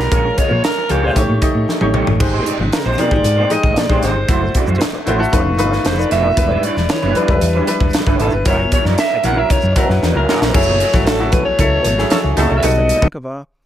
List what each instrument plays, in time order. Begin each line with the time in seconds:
Already playing: grand piano G3 D4 E4 F#4 B4 C#5, alto saxophone A#4
0.11 fingered electric bass A#1, grand piano G#3 C#4 F4 A#4, clean electric guitar C#4 F4 G#4 C#5, kick, closed hi-hat, muted conga
0.24 muted clean electric guitar stroke
0.37 clean electric guitar C#4 F4 G#4 D#5, alto saxophone C#5, kick, closed hi-hat
0.50 fingered electric bass A#2, clean electric guitar C#4 F4 G#4 C#5, high conga
0.64 alto saxophone A#4, muted clean electric guitar stroke, snare, closed hi-hat
0.77 muted clean electric guitar stroke, muted conga
0.89 fingered electric bass C#2, grand piano G#3 C#4 F4 A#4, clean electric guitar C#4 F4 G#4 C#5, alto saxophone G4, closed hi-hat, high conga, low conga
1.03 grand piano G#3 C#4 F4 C5, muted clean electric guitar stroke
1.15 fingered electric bass A1, grand piano A3 D#4 G4 C#5, muted clean electric guitar stroke, kick, closed hi-hat, low conga
1.28 fingered electric bass A2, muted clean electric guitar stroke, muted conga
1.41 grand piano A3 D#4 G4 D#5, kick, closed hi-hat, high conga
1.54 fingered electric bass A2, muted clean electric guitar stroke
1.68 snare, high conga
1.80 fingered electric bass A1, grand piano A3 D#4 G4 C#5, muted clean electric guitar stroke, high tom, muted conga
1.94 fingered electric bass B1, clean electric guitar A3 D#4 G4 C#5, mid tom, low conga
2.07 fingered electric bass A1, muted clean electric guitar stroke, floor tom
2.20 fingered electric bass G#1, grand piano G#3 D#4 G4 C5, muted clean electric guitar stroke, kick, crash
2.33 clean electric guitar C4 D#4 G4 C5
2.46 clean electric guitar C4 D#4 G4 D5, closed hi-hat
2.59 fingered electric bass G#1, muted clean electric guitar stroke, high conga
2.72 alto saxophone A#4, muted clean electric guitar stroke, snare, closed hi-hat
2.85 fingered electric bass A#1, clean electric guitar C4 D#4 G4 C5, alto saxophone C5, muted conga
2.98 grand piano G#3 D#4 G4 A#4, clean electric guitar C4 D#4 G4 C5, alto saxophone D5, closed hi-hat, high conga, low conga
3.11 fingered electric bass G#1, grand piano G#3 D#4 G4 C5, muted clean electric guitar stroke, kick
3.24 fingered electric bass G#2, muted clean electric guitar stroke, closed hi-hat, low conga
3.37 clean electric guitar C4 D#4 G4 C5, muted conga
3.50 grand piano G#3 D#4 G4 D#5, alto saxophone D#5, muted clean electric guitar stroke, closed hi-hat, high conga
3.63 fingered electric bass G#1, muted clean electric guitar stroke, kick
3.76 alto saxophone D5, muted clean electric guitar stroke, snare, closed hi-hat, high conga
3.89 fingered electric bass A#1, grand piano G#3 D#4 G4 C5, clean electric guitar C4 D#4 G4 C5, kick, muted conga
4.02 fingered electric bass G#1, clean electric guitar C4 D#4 G4 C5, alto saxophone C5, snare, closed hi-hat, low conga
4.15 fingered electric bass G1, muted clean electric guitar stroke
4.28 fingered electric bass F#1, grand piano A3 E4 F#4 C5, clean electric guitar A3 E4 F#4 C5, kick, closed hi-hat, muted conga
4.42 muted clean electric guitar stroke, muted conga
4.55 clean electric guitar A3 E4 F#4 D5, kick, closed hi-hat
4.68 fingered electric bass F#2, clean electric guitar A3 E4 F#4 C5, high conga
4.81 muted clean electric guitar stroke, snare, closed hi-hat
4.94 muted clean electric guitar stroke
5.06 fingered electric bass A1, grand piano A3 E4 F#4 C5, clean electric guitar A3 E4 F#4 C5, closed hi-hat, high conga, low conga
5.19 grand piano A3 E4 F#4 A4, muted clean electric guitar stroke
5.32 fingered electric bass F1, grand piano A3 D#4 F4 B4, muted clean electric guitar stroke, kick, closed hi-hat, low conga
5.46 muted clean electric guitar stroke
5.58 fingered electric bass G1, grand piano A3 D#4 F4 B4, closed hi-hat, high conga
5.71 muted clean electric guitar stroke, snare
5.85 fingered electric bass F1, alto saxophone C5, snare, closed hi-hat, muted conga, high conga
5.97 grand piano A3 D#4 F4 B4, alto saxophone D5, muted clean electric guitar stroke
6.10 fingered electric bass F1, clean electric guitar A3 D#4 F4 B4, alto saxophone E5, snare, closed hi-hat, low conga
6.24 muted clean electric guitar stroke
6.36 fingered electric bass E1, grand piano F#3 D4 E4 B4, muted clean electric guitar stroke, kick, closed hi-hat, muted conga
6.43 grand piano G3
6.50 clean electric guitar G3 D4 E4 B4, muted conga
6.62 clean electric guitar G3 D4 E4 C#5, alto saxophone D5, closed hi-hat
6.75 fingered electric bass E1, muted clean electric guitar stroke, snare, high conga
6.89 alto saxophone C#5, muted clean electric guitar stroke, snare, closed hi-hat
7.02 fingered electric bass F#1, clean electric guitar G3 D4 E4 B4, muted conga
7.14 clean electric guitar G3 D4 E4 B4, grand piano G3 D4 E4 B4, alto saxophone B4, closed hi-hat, high conga, low conga
7.28 fingered electric bass E1, grand piano G3 D4 E4 B4, muted clean electric guitar stroke, kick
7.41 fingered electric bass E2, muted clean electric guitar stroke, closed hi-hat, muted conga, low conga
7.54 clean electric guitar G3 D4 E4 B4
7.67 grand piano G3 D4 E4 B4, muted clean electric guitar stroke, closed hi-hat, high conga
7.80 fingered electric bass E1, muted clean electric guitar stroke, kick
7.93 muted clean electric guitar stroke, snare, closed hi-hat, high conga
8.06 fingered electric bass G1, grand piano G3 D4 E4 B4, clean electric guitar G3 D4 E4 B4, kick
8.19 fingered electric bass G#1, clean electric guitar G3 D4 E4 B4, alto saxophone A4, closed hi-hat, low conga
8.32 fingered electric bass G1, alto saxophone B4, muted clean electric guitar stroke
8.45 fingered electric bass F#1, grand piano F#3 C#4 E4 A#4, clean electric guitar F#3 C#4 E4 A#4, alto saxophone C#5, kick, closed hi-hat
8.58 muted clean electric guitar stroke
8.71 clean electric guitar F#3 C#4 E4 C#5, alto saxophone C#5, kick, closed hi-hat
8.84 fingered electric bass F#2, clean electric guitar F#3 C#4 E4 A#4, alto saxophone D5, snare, high conga
8.97 alto saxophone E5, muted clean electric guitar stroke, snare, closed hi-hat
9.10 muted clean electric guitar stroke
9.24 fingered electric bass A#1, clean electric guitar F#3 C#4 E4 A#4, grand piano F#3 C#4 E4 A#4, alto saxophone F#5, closed hi-hat, high conga, low conga
9.36 grand piano F#3 C#4 E4 A#4, alto saxophone E5, muted clean electric guitar stroke
9.50 alto saxophone C#5, muted clean electric guitar stroke, kick, closed hi-hat, muted conga, low conga
9.63 fingered electric bass F#2, muted clean electric guitar stroke, muted conga
9.76 grand piano F#3 C#4 E4 F#4, alto saxophone A#4, kick, closed hi-hat
9.89 fingered electric bass F#2, alto saxophone B4, muted clean electric guitar stroke, snare
10.02 fingered electric bass E2, snare, high conga
10.15 fingered electric bass C#2, grand piano F#3 C#4 E4 A#4, alto saxophone A#4, muted clean electric guitar stroke
10.28 clean electric guitar F#3 C#4 E4 A#4, snare, low conga
10.41 fingered electric bass A#1, muted clean electric guitar stroke, snare
10.54 fingered electric bass F#1, grand piano F#3 A3 C#4 E4 G#4, alto saxophone C#5, kick, crash
10.68 muted conga
10.80 closed hi-hat
10.93 fingered electric bass G#1, grand piano F#3 A3 C#4 E4 F#4, kick, snare, high conga
11.06 fingered electric bass A1, alto saxophone A4, snare, closed hi-hat
11.19 grand piano F#3 A3 C#4 E4 F#4, muted conga
11.32 fingered electric bass B1, alto saxophone B4, kick, closed hi-hat, high conga, low conga
11.45 alto saxophone C#5
11.58 fingered electric bass C#2, grand piano F#3 A3 C#4 E4 A4, kick, closed hi-hat, muted conga
11.84 fingered electric bass G#1, closed hi-hat, high conga
11.98 grand piano F#3 A3 C#4 E4 G#4, snare
12.10 horn section E3 C#4 A4, snare, closed hi-hat, muted conga, high conga
12.24 fingered electric bass C#2, muted conga
12.37 fingered electric bass C#2, grand piano F#3 A3 C#4 E4 G#4, horn section F#3 D#4 A4, closed hi-hat, low conga
12.50 fingered electric bass C2
12.57 alto saxophone E5
12.63 fingered electric bass B1, grand piano G3 B3 D#4 F#4 A4, alto saxophone D#5, closed hi-hat, muted conga
12.89 closed hi-hat
13.02 fingered electric bass C#2, grand piano G3 B3 D#4 F#4 A4, kick, high conga